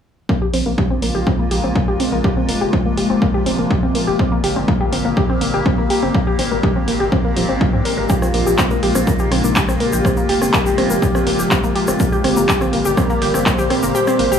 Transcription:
0.29 A#2 C#3 G#3 A#3 F4, kick
0.42 G4
0.54 A#1 C4, open hi-hat
0.66 A#1 A#3
0.78 G4, kick
0.90 A#1 C4
1.02 A#1 A#3, open hi-hat
1.15 A#1 G4
1.27 C4, kick
1.39 A#3
1.51 A#1 G4, open hi-hat
1.64 A#1 C4
1.75 A#3, kick
1.88 A#1 G4
2.00 C4, open hi-hat
2.12 A#1 A#3
2.24 C3 F3 G4, kick
2.37 C4
2.49 F1 A#3, open hi-hat
2.61 F1 G4
2.73 C4, kick
2.86 F1 A#3
2.97 F1 G4, open hi-hat
3.10 F1 C4
3.22 A#3, kick
3.34 G4
3.46 F1 C4, open hi-hat
3.59 F1 A#3
3.71 G4, kick
3.83 F1 C4
3.95 A#3, open hi-hat
4.07 F1 G4
4.19 D#3 G3 A#3 C4 G4, kick
4.32 A#3
4.44 G1 G4, open hi-hat
4.56 G1 C4
4.68 A#3, kick
4.81 G1 G4
4.93 G1 C4, open hi-hat
5.05 G1 A#3
5.17 G4, kick
5.29 C4
5.41 G1 A#3, open hi-hat
5.54 G1 G4
5.66 C4, kick
5.78 G1 A#3
5.90 G4, open hi-hat
6.03 G1 C4
6.14 D#3 G#3 A#3 C4, kick
6.27 G4
6.39 G#1 C4, open hi-hat
6.51 G#1 A#3
6.63 G4, kick
6.76 G#1 C4
6.88 G#1 A#3, open hi-hat
7.00 G#1 G4
7.12 C4, kick
7.25 A#3
7.36 D#1 F3, open hi-hat
7.49 G#1 C4
7.61 F4, kick
7.73 G#2 C4
7.85 A#4, open hi-hat
7.98 G#1 A#4
8.09 C#3 A#3 F4 G4, kick, shaker
8.22 C4, cross-stick, shaker
8.34 A#1 A#3, open hi-hat
8.47 A#1 G4, shaker
8.58 C4, kick, cross-stick, clap, shaker
8.70 A#1 A#3, shaker
8.83 A#1 G4, open hi-hat
8.95 A#1 C4, cross-stick, shaker
9.07 A#3 D#4, kick, shaker
9.19 G4, shaker
9.32 A#1 C4, cross-stick, open hi-hat
9.44 A#1 A#3, shaker
9.56 G4, kick, clap, shaker
9.68 A#1 C4, cross-stick, shaker
9.80 A#3, open hi-hat
9.93 A#1 G4, shaker
10.05 C3 F3 C4, kick, cross-stick, shaker
10.17 A#3, shaker
10.29 F1 G4, open hi-hat
10.42 F1 C4, cross-stick, shaker
10.53 A#3, kick, clap, shaker
10.66 F1 G4, shaker
10.78 F1 C4, cross-stick, open hi-hat
10.90 F1 A#3, shaker
11.02 G4, kick, shaker
11.15 C4, cross-stick, shaker
11.27 F1 A#3, open hi-hat
11.39 F1 G4, shaker
11.51 C4, kick, cross-stick, clap, shaker
11.64 F1 A#3, shaker
11.75 G4, open hi-hat
11.88 F1 C4, cross-stick, shaker
12.00 D#3 G3 A#3 G4, kick, shaker
12.12 G4, shaker
12.24 G1 C4, cross-stick, open hi-hat
12.37 G1 A#3, shaker
12.49 G4, kick, clap, shaker
12.61 G1 C4, cross-stick, shaker
12.73 G1 A#3, open hi-hat
12.85 G1 G4, shaker
12.97 C4 A#4, kick, cross-stick, shaker
13.10 A#3, shaker
13.22 G1 G4, open hi-hat
13.34 G1 C4, cross-stick, shaker
13.46 A#3 C5, kick, clap, shaker
13.58 G1 G4, shaker
13.70 C4, cross-stick, open hi-hat
13.83 G1 A#3, shaker
13.95 D#3 G#3 C4 G4, shaker
14.07 C4, cross-stick, shaker
14.19 G#1 A#3, open hi-hat
14.32 G#1 G4, shaker

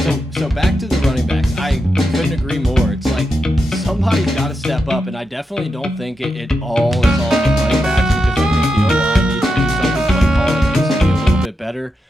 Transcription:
0.00 D#2
0.09 C#3, closed hi-hat
0.37 D#3, snare, closed hi-hat
0.50 muted fingered electric bass stroke, kick
0.63 D#2 F#3, kick, closed hi-hat
0.90 C#2, snare, closed hi-hat
1.04 C#3, kick, snare, closed hi-hat
1.17 D#2, closed hi-hat
1.30 D#2 D#3
1.44 kick, open hi-hat
1.58 F#3
1.71 A#1, kick, closed hi-hat
1.84 F#2
1.97 D#3, snare, closed hi-hat
2.12 D#2, snare
2.24 C#3, closed hi-hat
2.38 kick
2.51 D#3, closed hi-hat
2.65 muted fingered electric bass stroke, kick, closed hi-hat
2.77 D#2 F#3, kick, closed hi-hat
3.04 C#2, snare, closed hi-hat
3.18 C#3, closed hi-hat
3.31 D#2, closed hi-hat
3.45 D#2 D#3
3.58 kick, open hi-hat
3.72 F#3, snare, closed hi-hat
3.85 A#1, closed hi-hat
3.99 F#2
4.11 D#3, snare, closed hi-hat
4.24 D#2, snare
4.38 C#3, closed hi-hat
4.64 D#3, closed hi-hat
4.78 muted fingered electric bass stroke, kick
4.91 F#3
5.58 D#3
5.85 F#3
6.24 D#3
6.50 C#3, kick
6.77 D#3, mid tom
6.91 floor tom
7.04 D#2 F#3 C#4, kick, crash
7.18 snare, closed hi-hat
7.31 D#4, snare, closed hi-hat
7.45 C#2 C#3, closed hi-hat
7.57 snare, closed hi-hat
7.71 D#3, snare, closed hi-hat
7.83 F#4, open hi-hat
7.97 F#3, kick, closed hi-hat
8.10 A#1, kick, closed hi-hat
8.24 muted fingered electric bass stroke, kick
8.36 D#2 D#3 G#4, snare, closed hi-hat
8.51 D#2, snare
8.63 C#3, closed hi-hat
8.77 G#2, closed hi-hat
8.89 D#2 D#3 A#4, closed hi-hat
9.03 muted fingered electric bass stroke, closed hi-hat
9.15 A#1 F#3, kick, closed hi-hat
9.30 closed hi-hat
9.42 F#4, muted fingered electric bass stroke, snare, closed hi-hat
9.57 A#1 C#3, snare
9.68 snare, closed hi-hat
9.82 D#3, snare, closed hi-hat
9.95 D#4, open hi-hat
10.09 F#3 C#4, kick, snare
10.21 D#2, kick, closed hi-hat
10.35 kick
10.48 D#3, snare, closed hi-hat
10.62 kick, snare, closed hi-hat
10.75 C#3 D#3 D#4, closed hi-hat
10.90 snare
11.01 F#2 D#3 C4, kick, closed hi-hat
11.15 muted fingered electric bass stroke, snare, closed hi-hat
11.27 D#2 F#3, kick, closed hi-hat
11.41 closed hi-hat

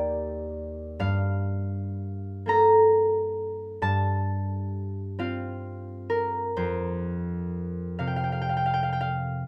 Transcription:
Already playing: D#2 A#3 G4 D5 D#5 F5
0.99 G2 F5
2.46 A#3 A4 A#5
3.82 G2 A5
5.19 C4 F4 F5
6.10 A#4
6.57 F2 C5
7.99 C3 F5
8.07 G5
8.16 F5
8.24 G5
8.32 F5
8.41 G5
8.49 F5
8.57 G5
8.66 F5
8.74 G5
8.83 F5
8.93 G5
9.01 F5

